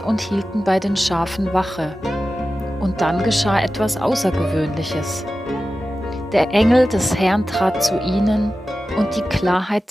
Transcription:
Already playing: F#2 A#4
0.09 F4 F#4 C#5
0.30 F4 F#4 A#4 C#5
0.66 F4 F#4 C#5
0.87 C#2 F4 F#4 A#4 C#5
1.23 F4 F#4 C#5
1.44 F4 F#4 A#4 C#5
1.81 F4 F#4 C#5
2.02 C#2 C#4 F4 G#4 C5
2.37 C#2 C#4 F4 C5
2.60 C#4 F4 G#4 C5
2.95 C#4 F4 C5 F5
2.99 G#4
3.16 G#1 C#4 F4 G#4 C5
3.20 D#5
3.52 C#4 F4 C5
3.74 C#4 F4 G#4 C5
4.09 C#4 F4 C5 C#5
4.32 F#2 C#4 F4 F#4 G#4 A#4 D#5
4.67 F#2 C#4 F4 A#4
4.79 C#5
4.89 C#4 F4 G#4 A#4 C#5
5.24 C#4 F4 A#4
5.28 C#5
5.45 C#2 C#4 F4 G#4 A#4
5.80 C#4 F4 A#4
6.02 C#4 F4 G#4 A#4
6.38 C#4 F4 A#4
6.60 F2 D#4 F4 A4 C5
6.95 F2 D#4 F4 C5
7.17 D#4 F4 A4 C5
7.53 D#4 F4 A4 C5 F5
7.74 C2 D#4 F4 A4 C5 D#5
8.10 D#4 F4 C5
8.32 D#4 F4 A4 C5
8.67 D#4 F4 C5 C#5
8.89 E2 C4 E4 G4 A#4 D5
9.25 E2 C4 E4 A#4
9.45 C4 E4 G4 A#4 C5

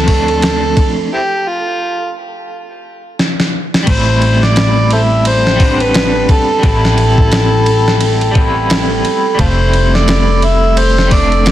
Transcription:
Already playing: D2 C4 A4 D6
0.03 F3 A3
0.08 C4, kick, open hi-hat
0.13 D4
0.28 ride
0.42 snare, ride
0.77 kick, ride
1.13 C4 E4 G4
1.48 F4
3.19 snare
3.40 snare
3.74 snare
3.83 G3 A3
3.87 A1 C4 A4 C5 G5 A5, kick, crash, ride
3.93 E4
4.22 ride
4.43 D5, snare
4.56 snare, ride
4.91 A4 C5 E5, ride
5.25 C5, ride
5.47 snare
5.56 G3 B3
5.60 C4, kick, open hi-hat
5.65 D4
5.80 B4, ride
5.94 snare, ride
6.29 A4, kick, ride
6.59 G3 B3
6.63 A1 C4 A4, kick, ride
6.68 E4
6.85 snare
6.98 ride
7.18 kick
7.32 snare, ride
7.66 ride
7.88 snare
8.01 ride
8.21 ride
8.31 G3 B3, ride
8.35 C4, kick
8.41 E4
8.70 snare, ride
9.05 ride
9.35 G3 A3
9.39 F1 C4 F4 A4 C5 E6, kick, ride
9.44 E4
9.73 ride
9.95 D5, snare
10.08 snare, ride
10.42 E5, ride
10.77 C5, ride
10.98 snare
11.07 G3 A3
11.11 C4 D5, kick, open hi-hat
11.16 D4
11.32 ride
11.46 snare, ride

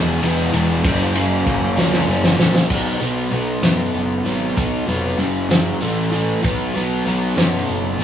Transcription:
Already playing: E1 E3 G#3 B3 E4
0.21 E1 E3 G#3 B3 E4, ride
0.52 E1 G#3 B3 E4, ride
0.83 F#1 F#2 C#3 F#3 A#3 C#4, kick, ride
1.14 F#3 A#3 C#4, ride
1.47 F#1, kick, ride
1.76 C#2 F#2 C#3 F#3 A#3 C#4, snare
1.93 snare
2.06 F#1 C#3 F#3 A#3 C#4
2.24 snare
2.38 A#1 F#3 A#3 C#4, snare
2.55 snare
2.69 B1 B2 F#3 B3, kick, crash
3.00 B1 B2 F#3 B3, closed hi-hat
3.32 B1 B2 F#3 B3, closed hi-hat
3.62 F#2 B2 F#3 B3, snare, closed hi-hat
3.94 F#1, closed hi-hat
4.25 G#1 B2 F#3 B3, closed hi-hat
4.56 B1 B2 F#3 B3, kick, closed hi-hat
4.87 F1 B2 F#3 B3, closed hi-hat
5.18 F#1 F#2 C#3 F#3, closed hi-hat
5.49 F#2 C#3 F#3, snare, closed hi-hat
5.81 A1 A2 E3 A3, closed hi-hat
6.12 A2 E3 A3, closed hi-hat
6.42 B1 B2 F#3 B3, kick, closed hi-hat
6.75 B1 B2 F#3 B3, closed hi-hat
7.06 B1 B2 F#3 B3, closed hi-hat
7.37 F#2 B2 F#3 B3, snare, closed hi-hat
7.69 F#1, closed hi-hat
7.99 G#1 B2 F#3 B3, closed hi-hat

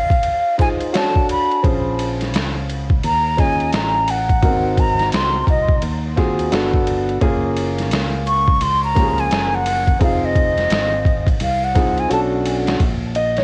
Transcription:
Already playing: D#4 F4 G#4 D#5 F5
0.10 kick, ride
0.23 ride
0.58 D#4 F4 G#4 C5 G#5, kick, snare, ride
0.80 ride
0.93 C#4 F#4 A4 C#5 A5, snare, hi-hat pedal, ride
0.99 D4
1.16 kick
1.29 B5, ride
1.51 ride
1.63 A#1 C#4 F4 G#4 C5, kick, ride
1.99 ride
2.21 snare, ride
2.34 C#2, snare, hi-hat pedal, ride
2.70 ride
2.90 kick
3.03 D#2 A#5, ride
3.37 C#4 F4 G#4 D#5 G#5, kick, snare, ride
3.60 ride
3.73 A1 A#5, snare, hi-hat pedal, ride
4.08 F#5, ride
4.29 kick, ride
4.42 G#1 A#3 D#4 F#4 A#4, kick, ride
4.48 C4
4.77 A#5, kick, ride
4.99 snare, ride
5.12 C#2 C6, snare, hi-hat pedal, ride
5.47 C2 D#5, kick, ride
5.68 kick
5.82 D#2, ride
6.16 C4 F4 F#4 G#4, kick, snare, ride
6.39 ride
6.52 G1 B3 D4 F#4 A4, snare, hi-hat pedal, ride
6.74 kick
6.87 ride
7.09 ride
7.21 F#1 A#3 C#4 F4 G#4, kick, ride
7.57 ride
7.78 snare, ride
7.91 C#2, snare, hi-hat pedal, ride
8.27 C#6, ride
8.48 kick
8.61 C#2 C6, ride
8.84 A#5
8.95 F3 A#3 C#4 G4, kick, snare, ride
9.03 G#4
9.18 G#5, ride
9.31 F#1, snare, hi-hat pedal, ride
9.55 F#5
9.66 ride
9.87 kick, ride
9.99 F1 C4 D#4 F4 G#4 F5, kick, ride
10.25 D#5
10.36 kick, ride
10.58 snare, ride
10.70 G#1, snare, hi-hat pedal, ride
11.05 kick, ride
11.27 kick, ride
11.40 C2 F5, ride
11.64 F#5
11.75 C4 D#4 F4 G#4, kick, snare, ride
11.97 G#5, ride
12.09 B1 C#4 D4 F#4 A4 A5, hi-hat pedal, ride
12.46 ride
12.67 snare, ride
12.80 A#1, kick, ride
13.15 D#5, ride
13.37 C#5, snare, ride

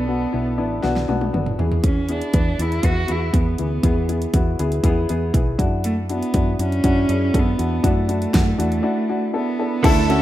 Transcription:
Already playing: B1 B2 B3 D4 E4 F#4 A4
0.08 B3 D4 F#4
0.33 B1 B3 D4 E4
0.57 A1 B3 D4 E4
0.82 B1 B3 D4 F#4, snare
0.96 snare
1.08 B1 B3 D4 F#4, high tom
1.21 high tom
1.33 F#1 B3 D4 F#4, mid tom
1.46 mid tom
1.59 E2 E3 B3 E4 G#4, floor tom
1.72 floor tom
1.84 C#4, kick, closed hi-hat
2.09 B3 D4 E4 G#4, closed hi-hat
2.21 closed hi-hat
2.33 E2 B3 E4 B4, kick, closed hi-hat
2.59 E2 B3 E4 G#4, closed hi-hat
2.72 closed hi-hat
2.83 E2 B3 E4 F#4 B4, kick, closed hi-hat
3.08 E2 B3 E4 G#4, closed hi-hat
3.33 E2 B3 E4 G#4, kick, closed hi-hat
3.58 D2 E3 B3 E4 G#4, closed hi-hat
3.83 E2 B3 E4 G#4, kick, closed hi-hat
4.09 B3 E4 G#4, closed hi-hat
4.22 closed hi-hat
4.34 E2 B3 E4 F#4, kick, closed hi-hat
4.59 D2 B3 E4 G#4, closed hi-hat
4.72 closed hi-hat
4.84 E2 B3 E4 G#4, kick, closed hi-hat
5.09 E2 B3 E4 G#4, closed hi-hat
5.34 B1 B3 E4 G#4, kick, closed hi-hat
5.58 F#2 D4 E4 F#4, kick, closed hi-hat
5.84 A3, closed hi-hat
6.09 B3 D4 E4 F#4, closed hi-hat
6.23 closed hi-hat
6.34 F#2 D4 E4 F#4, kick, closed hi-hat
6.59 F#2 C#4 D4 E4 F#4, closed hi-hat
6.72 closed hi-hat
6.84 F#2 D4 E4 F#4, kick, closed hi-hat
7.09 F#2 D4 E4 G#4, closed hi-hat
7.34 F#2 D4 E4 A4, kick, closed hi-hat
7.39 B3
7.59 E2 D4 E4 F#4, closed hi-hat
7.83 F#2 D4 E4 F#4, kick, closed hi-hat
7.87 A3
8.08 D4 E4 F#4, closed hi-hat
8.22 closed hi-hat
8.33 F#2 D4 E4 F#4, kick, snare, closed hi-hat
8.58 E2 D4 E4 F#4, closed hi-hat
8.72 closed hi-hat
8.83 D4 E4 F#4
9.09 D4 E4 F#4
9.33 B3 D4 E4 A4
9.59 D4 E4 A4
9.83 D2 D3 A3 D4 E4 A4 E5 A5 E6, kick, crash, ride
10.09 A3 C#4 D4 E4 F#4, ride

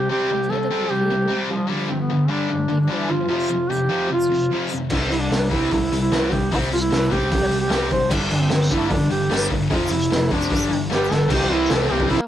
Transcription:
Already playing: G4
0.11 C3 G3 C4 G4
0.30 C3 G3
0.50 C3 G3 A4
0.70 C3 G3 C4
0.90 C3 G3 G4
1.11 C3 G3
1.31 C3 G3 C4
1.50 C3 G3
1.67 G2
1.71 G2 D3 G3
1.90 G2 D3 C4
2.01 B3
2.10 G2 D3
2.30 G2 D3 G3 D4
2.50 G2 D3
2.69 G2 D3
2.81 D4
2.90 G2 D3 G3
3.09 G2 D3 F4
3.28 F2 C3 F3 F4
3.49 F2 C3
3.69 F2 C3 G4
3.89 F2 C3 F3
4.10 F2 C3 F4
4.30 F2 C3
4.50 F2 C3 F3
4.70 F2 C3
4.90 C2 C3 G3 C4, kick, crash
5.10 C2 C3 G3 E4, open hi-hat
5.20 D4
5.31 C2 C3 G3, snare, open hi-hat
5.51 C3 G3 C4 E4, kick, open hi-hat
5.71 C2 C3 G3, kick, open hi-hat
5.92 C2 C3 G3, open hi-hat
6.01 E4
6.11 C2 C3 G3 C4, snare, open hi-hat
6.32 C2 C3 G3 G4, kick, open hi-hat
6.52 C2 C3 G3 C4, kick, open hi-hat
6.71 C2 C3 G3 F4, open hi-hat
6.81 E4
6.92 C2 C3 G3, snare, open hi-hat
7.11 C3 G3 C4 G4, kick, open hi-hat
7.31 C2 C3 G3, kick, open hi-hat
7.51 C2 C3 G3, open hi-hat
7.61 G4
7.70 C2 C3 G3 C4, snare, open hi-hat
7.91 C2 C3 G3 C5, kick, open hi-hat
8.11 G1 G2 D3 G3, kick, crash
8.30 G1 G2 D3 D4, open hi-hat
8.41 C4
8.50 G1 G2 D3, snare, open hi-hat
8.70 G2 D3 G3 E4, kick, open hi-hat
8.90 G1 G2 D3 D4, kick, open hi-hat
9.10 G1 G2 D3 G4, open hi-hat
9.30 G1 G2 D3 G3, snare, open hi-hat
9.50 G1 G2 D3, kick, open hi-hat
9.69 F1 F2 C3 F3 F4, kick, open hi-hat
9.89 F1 F2 C3 E4, open hi-hat
10.10 F1 F2 C3, snare, open hi-hat
10.31 F2 C3 F3 D4, kick, open hi-hat
10.50 G1 G2 D3 G3, kick, open hi-hat
10.70 G1 G2 D3, open hi-hat
10.90 G1 G2 D3 G3, snare
10.94 G4
11.10 G1 G2 D3 A4, snare
11.30 C2 C3 E3 G3 C4 E4 G4, kick, crash
11.50 C2 C3 E3 G3 C4 E4
11.69 C2 C3 E3 G3 C4 E4, snare, open hi-hat
11.74 A4
11.90 C2 C3 E3 G3 C4 E4 G4
12.00 kick
12.09 C3 E3 G3 C4 E4, kick, open hi-hat

